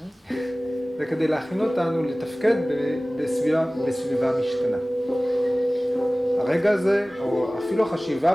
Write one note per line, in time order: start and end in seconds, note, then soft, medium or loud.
0.30 1.57 C4 medium
0.30 1.59 G4 medium
0.30 8.19 B4 medium
0.36 1.60 B4 medium
1.61 2.45 C4 medium
1.61 2.45 G4 medium
1.61 2.46 B4 medium
2.47 3.75 C4 medium
2.47 3.76 G4 medium
2.53 3.77 B4 medium
3.77 5.05 C4 medium
3.77 5.06 G4 medium
3.83 5.08 B4 medium
5.09 5.92 C4 medium
5.09 5.93 G4 medium
5.09 5.94 B4 medium
5.95 7.22 C4 medium
5.95 7.24 G4 medium
6.01 7.25 B4 medium
7.26 8.19 E4 medium
7.26 8.19 F4 medium
7.33 8.19 A4 medium